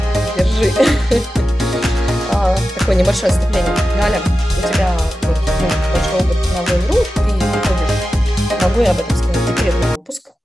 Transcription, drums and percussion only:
0.03 closed hi-hat soft
0.15 closed hi-hat medium
0.15 open hi-hat loud
0.27 snare soft
0.27 closed hi-hat soft
0.39 kick loud
0.39 closed hi-hat medium
0.52 snare medium
0.52 closed hi-hat soft
0.63 closed hi-hat medium
0.63 open hi-hat loud
0.76 closed hi-hat medium
0.87 kick loud
0.87 snare loud
0.87 clap loud
0.87 closed hi-hat medium
1.00 snare medium
1.00 closed hi-hat soft
1.11 closed hi-hat medium
1.11 open hi-hat loud
1.24 closed hi-hat soft
1.35 kick loud
1.35 closed hi-hat medium
1.49 closed hi-hat soft
1.60 closed hi-hat medium
1.60 open hi-hat loud
1.73 closed hi-hat soft
1.84 kick loud
1.84 snare loud
1.84 clap loud
1.84 closed hi-hat medium
1.97 clap soft
1.97 closed hi-hat soft
2.08 open hi-hat medium
2.08 open hi-hat loud
2.21 snare soft
2.21 closed hi-hat soft
2.32 kick loud
2.32 closed hi-hat medium
2.45 closed hi-hat soft
2.57 closed hi-hat medium
2.57 open hi-hat loud
2.69 closed hi-hat soft
2.80 kick loud
2.80 snare loud
2.80 clap loud
2.80 closed hi-hat medium
2.94 closed hi-hat soft
3.05 closed hi-hat medium
3.05 open hi-hat loud
3.18 snare soft
3.18 closed hi-hat soft
3.29 kick loud
3.29 closed hi-hat medium
3.42 closed hi-hat soft
3.53 closed hi-hat medium
3.53 open hi-hat loud
3.66 closed hi-hat soft
3.77 kick loud
3.77 snare loud
3.77 clap loud
3.77 closed hi-hat medium
3.90 closed hi-hat soft
4.02 closed hi-hat medium
4.02 open hi-hat loud
4.15 snare soft
4.15 closed hi-hat soft
4.25 kick loud
4.25 closed hi-hat medium
4.39 snare medium
4.39 closed hi-hat soft
4.50 closed hi-hat medium
4.50 open hi-hat loud
4.63 closed hi-hat soft
4.74 kick loud
4.74 snare loud
4.74 clap loud
4.74 closed hi-hat medium
4.87 snare medium
4.87 closed hi-hat soft
4.99 closed hi-hat medium
4.99 open hi-hat loud
5.11 closed hi-hat medium
5.22 kick loud
5.22 closed hi-hat medium
5.36 closed hi-hat soft
5.47 closed hi-hat medium
5.47 open hi-hat loud
5.60 closed hi-hat medium
5.71 kick loud
5.71 snare loud
5.71 clap loud
5.71 closed hi-hat medium
5.84 clap soft
5.84 closed hi-hat soft
5.95 open hi-hat medium
5.95 open hi-hat loud
6.08 snare soft
6.08 closed hi-hat soft
6.19 kick loud
6.19 closed hi-hat medium
6.32 closed hi-hat soft
6.43 closed hi-hat medium
6.43 open hi-hat loud
6.57 closed hi-hat medium
6.68 kick medium
6.68 snare loud
6.68 clap loud
6.68 closed hi-hat medium
6.81 closed hi-hat soft
6.92 closed hi-hat medium
6.92 open hi-hat loud
7.04 snare soft
7.04 closed hi-hat medium
7.16 kick loud
7.16 closed hi-hat medium
7.29 closed hi-hat soft
7.40 closed hi-hat medium
7.40 open hi-hat loud
7.53 closed hi-hat medium
7.64 kick loud
7.64 snare loud
7.64 clap loud
7.64 closed hi-hat medium
7.78 closed hi-hat soft
7.89 closed hi-hat medium
7.89 open hi-hat medium
8.02 snare soft
8.02 closed hi-hat soft
8.13 kick loud
8.13 closed hi-hat medium
8.26 snare medium
8.26 closed hi-hat soft
8.37 closed hi-hat medium
8.37 open hi-hat loud
8.50 closed hi-hat medium
8.61 kick medium
8.61 snare loud
8.61 clap loud
8.61 closed hi-hat medium
8.74 snare medium
8.74 closed hi-hat soft
8.85 closed hi-hat medium
8.85 open hi-hat loud
8.98 closed hi-hat medium
9.10 kick loud
9.10 closed hi-hat medium
9.23 closed hi-hat soft
9.34 closed hi-hat medium
9.34 open hi-hat medium
9.47 closed hi-hat medium
9.58 kick loud
9.58 snare loud
9.58 clap loud
9.58 closed hi-hat medium
9.71 clap soft
9.71 closed hi-hat soft
9.82 open hi-hat loud
9.82 open hi-hat medium

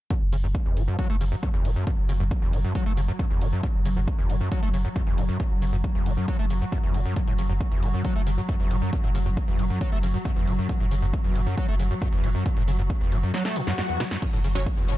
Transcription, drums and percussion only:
0.11 kick loud
0.33 open hi-hat loud
0.55 kick loud
0.77 open hi-hat medium
0.99 kick loud
1.21 open hi-hat loud
1.43 kick loud
1.65 open hi-hat medium
1.87 kick loud
2.09 open hi-hat loud
2.31 kick loud
2.53 open hi-hat medium
2.75 kick loud
2.97 open hi-hat loud
3.19 kick loud
3.41 open hi-hat medium
3.63 kick loud
3.85 open hi-hat loud
4.08 kick loud
4.30 open hi-hat medium
4.52 kick loud
4.74 open hi-hat loud
4.96 kick loud
5.18 open hi-hat medium
5.40 kick loud
5.62 open hi-hat loud
5.84 kick loud
6.06 open hi-hat medium
6.28 kick loud
6.50 open hi-hat loud
6.72 kick loud
6.94 open hi-hat medium
7.16 kick loud
7.38 open hi-hat loud
7.61 kick loud
7.83 open hi-hat medium
8.05 kick loud
8.27 open hi-hat loud
8.49 kick loud
8.71 open hi-hat medium
8.93 kick loud
9.15 open hi-hat loud
9.37 kick loud
9.59 open hi-hat medium
9.81 kick loud
10.03 open hi-hat loud
10.25 kick loud
10.47 open hi-hat medium
10.69 kick loud
10.91 open hi-hat loud
11.13 kick loud
11.36 open hi-hat medium
11.58 kick loud
11.80 open hi-hat medium
12.02 kick loud
12.24 open hi-hat medium
12.46 kick loud
12.68 open hi-hat loud
12.90 kick loud
13.12 open hi-hat medium
13.34 snare medium
13.45 snare medium
13.56 open hi-hat loud
13.67 snare medium
13.78 snare medium
14.00 snare medium
14.00 open hi-hat medium
14.11 snare medium
14.22 kick loud
14.22 closed hi-hat medium
14.22 crash medium
14.44 open hi-hat loud
14.55 closed hi-hat medium
14.66 kick loud
14.66 closed hi-hat medium
14.88 open hi-hat medium

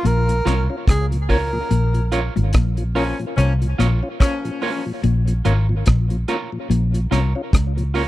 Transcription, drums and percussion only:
0.05 closed hi-hat medium
0.29 closed hi-hat medium
0.47 cross-stick medium
0.47 closed hi-hat medium
0.88 kick loud
0.88 cross-stick loud
0.88 closed hi-hat loud
1.12 closed hi-hat medium
1.29 kick medium
1.29 open hi-hat medium
1.71 closed hi-hat medium
1.94 closed hi-hat medium
2.12 closed hi-hat medium
2.36 closed hi-hat soft
2.53 kick loud
2.53 cross-stick loud
2.53 closed hi-hat medium
2.77 closed hi-hat medium
2.96 open hi-hat medium
3.19 closed hi-hat soft
3.38 closed hi-hat medium
3.62 closed hi-hat soft
3.80 cross-stick medium
3.80 closed hi-hat medium
4.20 kick loud
4.20 cross-stick loud
4.20 closed hi-hat loud
4.45 closed hi-hat medium
4.62 open hi-hat medium
5.04 closed hi-hat medium
5.27 closed hi-hat medium
5.45 closed hi-hat medium
5.86 kick loud
5.86 cross-stick loud
5.86 closed hi-hat medium
6.10 closed hi-hat medium
6.28 closed hi-hat medium
6.71 closed hi-hat medium
6.94 closed hi-hat medium
7.12 cross-stick medium
7.12 closed hi-hat medium
7.53 kick loud
7.53 cross-stick loud
7.53 closed hi-hat loud
7.78 closed hi-hat medium
7.95 open hi-hat medium

